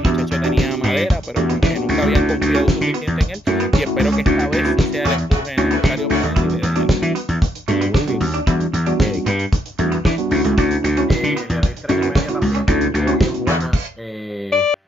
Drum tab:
CC |----------------|----------------|----------------|----------------|
HH |xxxx-xxxxxxx-xox|xxxx-xxxxxxx-xox|xxxx-xxxxxxx-xox|xxxx-xxxxxxx-xox|
SD |----o-------o---|----o-------o---|----o-------o---|----o-------o---|
BD |o---o---o---o---|o---o---o---o---|o---o---o---o---|o---o---o---o---|

CC |----------------|----------------|--------x-------|
HH |xxxx-xxxxxxx-xox|xxxx-xxxxxxx-xox|xxxx-xxx--------|
SD |----o-------o---|----o-------o---|----o-----------|
BD |o---o---o---o---|o---o---o---o---|o---o---o-------|